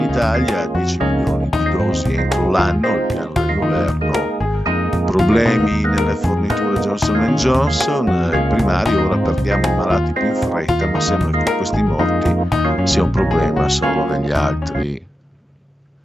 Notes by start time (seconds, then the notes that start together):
Already playing: G#3 A#3 C#4 F4
0.09 C#2
0.22 D#2, cajon bass
0.35 G#3 A#3 C#4 F4
0.48 G#4, cajon slap
0.75 F2 F#4, cajon slap
1.00 C#2 G#3 A#3 C#4 D#4, cajon slap
1.27 C#2, cajon bass
1.53 D#2 D#4, cajon bass
1.66 G#3 C4 D#4 F4
1.79 G#2 C4, cajon slap
1.92 D#2
2.05 C2, cajon bass
2.18 G#3 C4 D#4 F4
2.31 G#4, cajon slap
2.57 D#2 F4, cajon slap
2.83 G#3 C4 D#4 F4, cajon slap
3.10 cajon bass
3.36 D#2 F4, cajon bass
3.49 G#3 A#3 D#4 F4
3.62 D#3 D#4, cajon slap
3.75 F2
3.88 D#2, cajon bass
4.01 G#3 A#3 D#4 G#4
4.14 A#4, cajon slap
4.40 G#1 G#4, cajon slap
4.66 F2 G#3 A#3 D#4 G#4, cajon slap
4.93 F2, cajon bass
5.19 D#2 F4, cajon bass
5.32 G#3 A#3 B3 D#4
5.45 B2 D#4, cajon slap
5.59 D#2
5.71 D#2, cajon slap
5.84 G#3 A#3 B3 D#4
5.97 A#4, cajon slap
6.24 F2 G#4, cajon bass
6.50 G#3 A#3 B3 D#4, cajon bass
6.76 cajon bass
7.02 D#2 D#4, cajon bass
7.15 G#3 A#3 C#4 F4
7.28 D#3 C#4, cajon slap
7.41 C#2
7.55 D#2, cajon bass
7.67 G#3 A#3 C#4 F4
7.81 G#4, cajon slap
8.07 F2 F#4, cajon slap
8.33 C#2 G#3 A#3 C#4 F4, cajon slap
8.59 C#2, cajon bass
8.86 D#2 D#4, cajon bass
8.98 G#3 C4 D#4 F4
9.12 G#2 C4, cajon slap
9.25 D#2
9.38 C2, cajon bass
9.51 G#3 C4 D#4 F4
9.64 G#4, cajon slap
9.90 D#2 F4, cajon slap
10.16 G#3 C4 D#4 F4, cajon slap
10.42 cajon bass
10.68 D#2 F4, cajon bass
10.81 G#3 A#3 D#4 F4
10.94 D#3 D#4, cajon slap
11.08 F2
11.21 D#2, cajon bass
11.34 G#3 A#3 D#4 F4
11.47 A#4, cajon slap
11.73 G#1 G#4, cajon slap
11.99 F2 G#3 A#3 D#4 F4, cajon slap
12.26 F2, cajon bass
12.52 D#2 D#4, cajon bass
12.64 F#3 A#3 C#4 F4
12.78 F#2 C#4, cajon slap
12.91 D#2
13.04 A#1, cajon slap
13.17 F#3 A#3 C#4 D#4
13.31 G#4, cajon slap
13.56 C#2 F#4, cajon slap
13.82 F#3 A#3 C#4 F4, cajon slap
14.09 cajon slap
14.35 D#2 D#4, cajon bass
14.62 C#4, cajon slap
14.74 C#2 F#3 A#3 C#4 F4